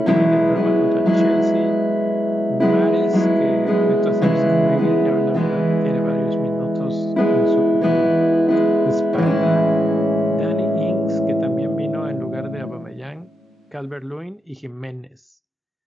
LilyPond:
\new Staff \with { instrumentName = "Steel-string acoustic guitar" } { \clef bass \time 4/4 \key a \major \tempo 4 = 49 <e, b, fis gis b e'>8 <fis gis b e'>8 <fis gis b e'>4. <fis gis b e'>8 <fis gis b e'>8 <fis gis b e'>8 | <cis e gis b e'>8 <gis b e'>8 <e gis b e'>4. <gis b e'>8 <e gis b e'>8 <gis b e'>8 | <a, e gis cis' e'>1 | }